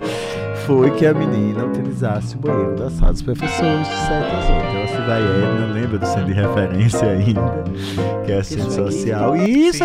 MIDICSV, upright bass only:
0, 0, Header, 1, 3, 480
1, 0, Start_track
1, 0, Tempo, 305188
1, 35, Time_signature, 4, 2, 24, 8
1, 14877, End_track
2, 0, Start_track
2, 0, Title_t, "Upright bass"
2, 0, Program_c, 0, 32
2, 44, Note_on_c, 0, 34, 83
2, 318, Note_off_c, 0, 34, 0
2, 524, Note_on_c, 0, 32, 86
2, 984, Note_off_c, 0, 32, 0
2, 1005, Note_on_c, 0, 33, 85
2, 1464, Note_off_c, 0, 33, 0
2, 1479, Note_on_c, 0, 35, 97
2, 1935, Note_off_c, 0, 35, 0
2, 1944, Note_on_c, 0, 32, 84
2, 2227, Note_off_c, 0, 32, 0
2, 2428, Note_on_c, 0, 34, 83
2, 2895, Note_off_c, 0, 34, 0
2, 2911, Note_on_c, 0, 35, 88
2, 3376, Note_off_c, 0, 35, 0
2, 3383, Note_on_c, 0, 34, 98
2, 3853, Note_off_c, 0, 34, 0
2, 3863, Note_on_c, 0, 33, 87
2, 4332, Note_off_c, 0, 33, 0
2, 4360, Note_on_c, 0, 40, 89
2, 4821, Note_off_c, 0, 40, 0
2, 4847, Note_on_c, 0, 38, 78
2, 5305, Note_off_c, 0, 38, 0
2, 5332, Note_on_c, 0, 41, 87
2, 5788, Note_off_c, 0, 41, 0
2, 5799, Note_on_c, 0, 43, 80
2, 6261, Note_off_c, 0, 43, 0
2, 6276, Note_on_c, 0, 39, 84
2, 6552, Note_off_c, 0, 39, 0
2, 6743, Note_on_c, 0, 41, 83
2, 7213, Note_off_c, 0, 41, 0
2, 7230, Note_on_c, 0, 34, 90
2, 7696, Note_off_c, 0, 34, 0
2, 7709, Note_on_c, 0, 33, 90
2, 8176, Note_off_c, 0, 33, 0
2, 8197, Note_on_c, 0, 35, 86
2, 8660, Note_off_c, 0, 35, 0
2, 8678, Note_on_c, 0, 31, 83
2, 9141, Note_off_c, 0, 31, 0
2, 9165, Note_on_c, 0, 30, 96
2, 9625, Note_off_c, 0, 30, 0
2, 9642, Note_on_c, 0, 32, 85
2, 10103, Note_off_c, 0, 32, 0
2, 10120, Note_on_c, 0, 34, 88
2, 10582, Note_off_c, 0, 34, 0
2, 10605, Note_on_c, 0, 36, 89
2, 11064, Note_off_c, 0, 36, 0
2, 11088, Note_on_c, 0, 39, 95
2, 11546, Note_off_c, 0, 39, 0
2, 11564, Note_on_c, 0, 41, 87
2, 12025, Note_off_c, 0, 41, 0
2, 12048, Note_on_c, 0, 43, 90
2, 12507, Note_off_c, 0, 43, 0
2, 12528, Note_on_c, 0, 44, 86
2, 12987, Note_off_c, 0, 44, 0
2, 13016, Note_on_c, 0, 41, 93
2, 13472, Note_off_c, 0, 41, 0
2, 13496, Note_on_c, 0, 34, 84
2, 13765, Note_off_c, 0, 34, 0
2, 13973, Note_on_c, 0, 36, 82
2, 14244, Note_off_c, 0, 36, 0
2, 14452, Note_on_c, 0, 38, 79
2, 14877, Note_off_c, 0, 38, 0
2, 14877, End_track
3, 0, Start_track
3, 0, Title_t, "Muted upright bass strokes"
3, 351, Note_on_c, 9, 29, 37
3, 508, Note_off_c, 9, 29, 0
3, 2264, Note_on_c, 9, 29, 40
3, 2422, Note_off_c, 9, 29, 0
3, 6576, Note_on_c, 9, 29, 37
3, 6733, Note_off_c, 9, 29, 0
3, 13797, Note_on_c, 9, 29, 37
3, 13954, Note_off_c, 9, 29, 0
3, 14260, Note_on_c, 9, 29, 39
3, 14417, Note_off_c, 9, 29, 0
3, 14877, End_track
0, 0, End_of_file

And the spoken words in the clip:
foi que a menina utilizasse o banheiro da sala dos professores de 7 às 8. Ela se vai, Edna, lembra do centro uhum. de referência ainda, que é assistente social. Aqui? Isso Sim.